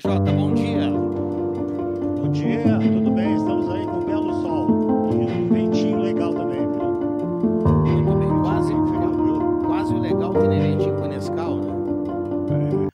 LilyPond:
\new Staff \with { instrumentName = "Felt piano" } { \time 3/4 \key g \minor \tempo 4 = 70 << { r2. | r2. | r2. | r2. |
bes'2. | } \\ { g,16 d16 bes16 d'16 f'16 d'16 f'16 d'16 f'16 d'16 d16 bes16 | a,16 a16 c'16 ees'16 f'16 ees'16 f'16 ees'16 f'16 ees'16 a16 c'16 | bes,16 f16 a16 d'16 f'16 d'16 f'16 d'16 f'16 d'16 f16 a16 | ees,16 bes,16 g16 ees'16 f'16 ees'16 f'16 ees'16 f'16 ees'16 bes,16 g16 |
g,16 d16 g16 d'16 f'16 d'16 f'16 d'16 f'16 d'16 d16 g16 | } >> }